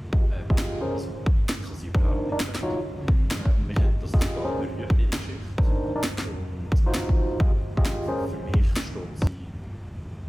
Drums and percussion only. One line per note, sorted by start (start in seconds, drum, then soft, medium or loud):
0.13 kick loud
0.50 kick medium
0.58 snare loud
1.26 kick loud
1.49 snare loud
1.95 kick loud
2.40 snare loud
2.55 snare medium
3.08 kick loud
3.31 snare loud
3.46 kick medium
3.76 kick loud
4.14 kick medium
4.22 snare loud
4.90 kick loud
5.13 snare loud
5.58 kick loud
6.04 snare loud
6.18 snare medium
6.72 kick loud
6.94 snare loud
7.09 kick medium
7.40 kick loud
7.77 kick medium
7.85 snare loud
8.54 kick loud
8.76 snare loud
9.22 kick loud